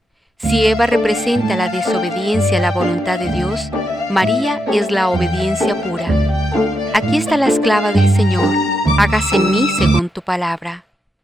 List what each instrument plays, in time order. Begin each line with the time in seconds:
0.44 cello section D2, violin section F5
0.69 violin section E5
0.92 viola section A3 D4, violin section A4 D5
1.05 violin section F5
1.15 violin section G5
1.39 cello section A2, violin section A5
1.64 violin section F5
1.87 viola section A3 D4, violin section A4 D5 G5
2.10 violin section F5
2.23 violin section E5
2.34 cello section G2, violin section D5
2.57 violin section G5
2.81 viola section A#3 D4, violin section G4 D5 F5
3.04 violin section E5
3.17 violin section F5
3.27 cello section D2, violin section G5
3.51 violin section E5
3.74 viola section A#3 D4, violin section G4 D5
3.87 violin section E5
3.98 violin section F5
4.21 cello section A2, violin section E5
4.45 violin section D5
4.67 viola section A3 C#4, violin section G4 A4 C#5
4.81 violin section E5
4.91 violin section F5
5.15 cello section E2, violin section G5
5.38 violin section E5
5.61 viola section A3 C#4, violin section G4 A4 G5
5.84 violin section F5
5.97 violin section E5
6.08 cello section D2, violin section D5
6.31 violin section G5
6.54 viola section A3 D4, violin section F4 A4 F5
6.77 violin section D5
6.90 violin section E5
7.02 cello section A2, violin section F5
7.26 violin section D5
7.48 viola section A3 D4, violin section F4 A4 C5
7.62 violin section D5
7.73 violin section F5
7.95 cello section G2, violin section G5
8.19 violin section A#5
8.40 viola section G3 D4, violin section G4 A#4
8.87 cello section D2, violin section D6
9.10 violin section E6
9.33 viola section G3 D4, violin section G4 A#4
9.80 cello section D2, violin section D6